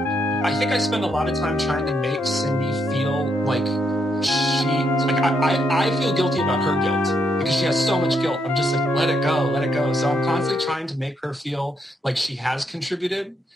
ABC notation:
X:1
M:6/8
L:1/8
Q:3/8=57
K:Dblyd
V:1 name="Clarinet"
a f z e2 d | c2 d c z2 | a f2 e2 d | b g B c2 =e |
f d2 c2 B |]
V:2 name="Tenor saxophone"
E3 G3 | F2 z E3 | F6 | G3 =E3 |
F2 z G3 |]
V:3 name="Alto saxophone"
C3 D2 z | C6 | C6 | F3 =E3 |
F3 =E2 z |]
V:4 name="Baritone saxophone" clef=bass
A,,3 E,,2 z | A,,6 | D,6 | G,,3 C,3 |
D,3 C,2 z |]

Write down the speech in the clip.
I think I spend a lot of time trying to make Cindy feel like she, like I, I, I feel guilty about her guilt because she has so much guilt. I'm just like, let it go, let it go. So I'm constantly trying to make her feel like she has contributed.